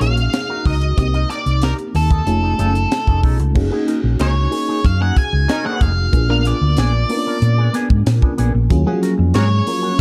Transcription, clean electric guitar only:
0.17 muted clean electric guitar stroke soft
0.33 muted clean electric guitar stroke soft
0.49 0.63 D#4 medium
0.49 0.63 F#4 medium
0.49 0.63 A#4 medium
0.66 0.76 D#4 medium
0.66 0.76 F#4 medium
0.66 0.77 A#4 medium
0.81 muted clean electric guitar stroke soft
0.98 muted clean electric guitar stroke soft
1.13 1.28 D#4 medium
1.13 1.28 A#4 medium
1.13 1.27 D#5 medium
1.30 1.41 D#4 medium
1.30 1.41 A#4 medium
1.30 1.41 D5 medium
1.46 muted clean electric guitar stroke soft
1.62 1.76 D#4 medium
1.62 1.76 A#4 medium
1.62 1.76 D5 medium
1.78 muted clean electric guitar stroke soft
1.95 muted clean electric guitar stroke soft
2.10 2.22 D#4 soft
2.10 2.21 A#4 soft
2.10 2.21 D#5 medium
2.27 muted clean electric guitar stroke soft
2.42 2.54 C#4 medium
2.42 2.54 D#4 medium
2.42 2.53 A4 medium
2.59 2.72 C#4 medium
2.59 2.73 D#4 medium
2.59 2.73 A4 medium
2.91 muted clean electric guitar stroke soft
3.07 3.18 C#4 soft
3.07 3.18 D#4 medium
3.07 3.18 A4 medium
3.23 3.37 C#4 medium
3.23 3.37 D#4 medium
3.23 3.37 A4 medium
3.56 muted clean electric guitar stroke soft
3.72 3.86 A#3 medium
3.72 3.85 D#4 medium
3.72 3.85 G#4 medium
3.87 3.98 A#3 medium
3.87 3.99 D#4 medium
3.87 3.99 A#4 medium
4.04 muted clean electric guitar stroke soft
4.20 4.33 A#3 medium
4.20 4.34 D#4 medium
4.20 4.34 G#4 medium
4.36 muted clean electric guitar stroke soft
4.52 muted clean electric guitar stroke soft
4.68 4.80 A#3 soft
4.68 4.79 D#4 medium
4.68 4.79 G#4 medium
4.85 muted clean electric guitar stroke soft
5.01 5.15 A#3 medium
5.01 5.14 D#4 medium
5.01 5.14 G#4 medium
5.33 muted clean electric guitar stroke soft
5.49 muted clean electric guitar stroke soft
5.65 5.79 A#3 medium
5.65 5.79 D#4 medium
5.65 5.78 G#4 medium
5.80 5.91 A#3 medium
5.80 5.92 D#4 medium
5.80 5.92 G#4 medium
5.97 muted clean electric guitar stroke soft
6.13 muted clean electric guitar stroke soft
6.29 6.43 B3 medium
6.29 6.43 D4 medium
6.29 6.43 A#4 medium
6.45 6.56 B3 medium
6.45 6.56 D4 medium
6.45 6.56 G#4 medium
6.62 muted clean electric guitar stroke soft
6.77 6.91 B3 medium
6.77 6.91 D4 medium
6.77 6.92 G#4 medium
6.94 muted clean electric guitar stroke soft
7.10 muted clean electric guitar stroke soft
7.26 7.37 B3 medium
7.26 7.37 D4 medium
7.26 7.36 A#4 medium
7.42 muted clean electric guitar stroke soft
7.58 7.69 B3 medium
7.58 7.69 D4 medium
7.58 7.68 G#4 medium
7.73 7.87 B3 medium
7.73 7.88 D4 medium
7.73 7.88 G#4 medium
8.06 muted clean electric guitar stroke soft
8.22 8.33 B3 soft
8.22 8.33 D4 medium
8.22 8.32 G#4 medium
8.38 8.51 B3 medium
8.38 8.52 D4 medium
8.38 8.52 G#4 medium
8.54 muted clean electric guitar stroke soft
8.70 muted clean electric guitar stroke soft
8.86 9.00 C#4 medium
8.86 9.00 F#4 medium
8.86 9.00 G#4 medium
9.02 9.13 C#4 medium
9.02 9.13 F#4 medium
9.02 9.13 A#4 medium
9.18 muted clean electric guitar stroke soft
9.34 9.48 C#4 medium
9.34 9.48 F#4 medium
9.34 9.48 G#4 loud
9.50 muted clean electric guitar stroke soft
9.67 muted clean electric guitar stroke soft
9.82 9.93 C#4 soft
9.82 9.93 F#4 medium
9.82 9.93 G#4 medium

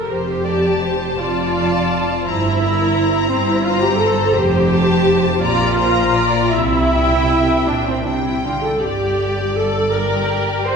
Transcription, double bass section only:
0.09 1.07 F1 soft
1.19 2.13 F1 soft
2.25 3.18 G1 medium
3.30 4.21 G1 medium
4.34 5.29 F1 medium
5.41 6.39 A#1 medium
6.52 7.53 C2 medium
7.68 8.69 C2 soft
8.82 10.75 G1 soft

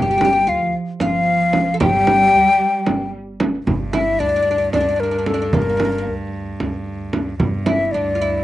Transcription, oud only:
0.02 0.10 G4 medium
0.11 0.17 G4 medium
0.18 0.24 G4 medium
0.25 0.31 G4 medium
0.33 0.40 G4 medium
0.47 0.72 F4 medium
1.01 1.74 F4 medium
1.74 1.80 A4 medium
1.80 3.09 G4 medium
3.93 4.20 E4 medium
4.20 4.28 D4 medium
4.29 4.35 D4 soft
4.36 4.41 D4 medium
4.42 4.50 D4 medium
4.51 4.57 D4 medium
4.58 4.66 D4 soft
4.74 4.79 D4 medium
4.81 4.87 D4 medium
4.89 4.95 D4 medium
4.96 5.02 D4 soft
5.03 5.10 D4 soft
5.11 5.17 D4 soft
5.19 5.25 D4 soft
5.26 5.33 D4 soft
5.34 5.41 D4 medium
5.42 5.49 D4 soft
5.54 5.60 A#3 medium
5.62 5.68 A#3 soft
5.69 5.76 A#3 soft
5.77 5.84 A#3 soft
5.85 5.91 A#3 soft
5.92 5.97 A#3 soft
5.98 6.06 A#3 medium
7.66 7.94 E4 medium
7.94 8.15 D4 medium
8.15 8.21 F4 soft
8.22 8.43 E4 medium

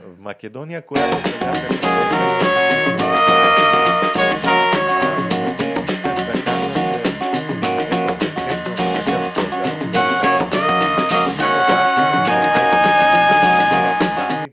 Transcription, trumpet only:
1.84 2.15 G#4 loud
2.13 2.42 A#4 medium
2.43 2.96 C#5 loud
3.02 4.12 D#5 loud
4.18 4.30 C#5 loud
4.46 4.72 A#4 loud
4.76 5.29 C#5 loud
9.96 10.23 F#5 medium
10.24 10.37 C#5 medium
10.55 11.08 D#5 loud
11.11 11.24 D#5 medium
11.41 12.23 F#5 loud
12.28 14.45 G#5 loud

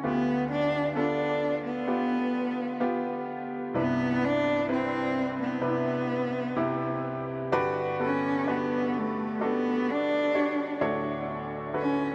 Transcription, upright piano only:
0.04 3.72 D2 medium
0.04 3.71 D3 medium
0.04 0.92 B3 medium
0.04 0.92 F4 medium
0.04 0.92 G4 medium
0.95 1.84 B3 medium
0.95 1.84 F4 medium
0.95 1.84 A4 medium
1.88 2.77 B3 medium
1.88 2.77 F4 medium
1.88 2.77 G4 medium
2.80 3.70 B3 medium
2.80 3.70 F4 medium
2.80 3.70 G4 medium
3.74 7.49 C2 medium
3.74 7.49 G2 medium
3.74 4.64 C3 medium
3.74 4.64 E4 medium
3.74 4.64 B4 medium
4.68 5.58 C4 medium
4.68 5.58 E4 medium
4.68 5.58 B4 medium
5.61 6.53 C3 medium
5.61 5.69 D4 soft
5.61 6.53 B4 medium
5.68 6.55 E4 medium
6.56 7.48 C3 medium
6.56 7.48 E4 medium
6.56 7.48 G4 medium
7.52 10.78 G2 medium
7.52 10.78 D3 medium
7.52 7.98 D4 loud
7.52 7.98 F#4 loud
7.52 7.98 G4 loud
7.52 7.98 B4 loud
7.99 8.45 B3 medium
7.99 8.45 F#4 medium
7.99 8.45 G4 medium
7.99 8.45 A4 medium
8.47 9.37 D4 medium
8.47 9.37 F#4 medium
8.47 9.37 G4 medium
8.47 9.37 B4 medium
9.41 10.30 D4 medium
9.41 10.30 F#4 medium
9.41 10.30 G4 medium
9.41 10.30 A4 medium
10.34 10.80 D4 medium
10.34 10.80 F#4 medium
10.34 10.82 G4 medium
10.34 10.80 C#5 medium
10.81 12.15 D2 medium
10.81 12.15 A2 medium
10.81 11.70 D4 medium
10.81 11.70 F#4 medium
10.81 11.71 A4 medium
10.81 11.70 C#5 medium
11.74 12.15 D3 medium
11.74 12.15 F#4 medium
11.74 12.15 A4 medium
11.74 12.15 B4 medium

